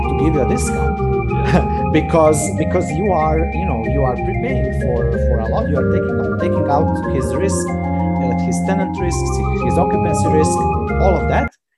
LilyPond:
<<
  \new Staff \with { instrumentName = "Pipe organ" } { \time 3/4 \key ees \dorian \tempo 4 = 94 << { g''4 g''4 aes''4 | g''8 f''8 ees''16 f''16 g''16 ees''16 f''16 g''16 aes''16 g''16 | ees''8 g''16 f''16 ees''8 des''8 c''8 des''8 | \key f \minor bes'4 c''4 des''4 |
f''2 g''4 | aes''2 f''4 | } \\ { g'8 aes'8 bes'8 g'8 aes'4 | r2. | r2. | g'4 f'16 ees'16 des'16 ees'16 f'16 g'16 ees'16 f'16 |
c'16 des'16 ees'16 des'16 c'8 des'16 ees'16 e'16 f'16 g'16 aes'16 | aes'4 g'16 f'16 g'16 aes'16 bes'4 | } >> }
  \new Staff \with { instrumentName = "Pipe organ" } { \clef bass \time 3/4 \key ees \dorian <ees, ees>16 <c, c>16 <des, des>16 <ees, ees>16 <des, des>8 <c, c>16 <bes,, bes,>16 <c, c>16 <des, des>16 <ees, ees>16 <f, f>16 | <ees, ees>8 <aes, aes>16 <g, g>16 <f, f>8 <ees, ees>8 <des, des>8 <ees, ees>8 | <c, c>8 <bes,, bes,>8 <c, c>16 <des, des>16 <ees, ees>16 <c, c>16 <des, des>8 <ees, ees>16 <f, f>16 | \key f \minor <g, g>8 bes16 <aes, aes>16 <g, g>8 <f, f>8 <ees, ees>8 <f, f>8 |
<f, f>2 <c, c>4 | <f, f>8 <aes, aes>16 <g, g>16 <f, f>8 <ees, ees>8 <des, des>8 <ees, ees>8 | }
>>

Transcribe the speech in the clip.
to give you a discount yeah. because because you are you know you are prepaying for for a lot you are taking taking out his risk uh, his tenant risks his occupancy risk all of that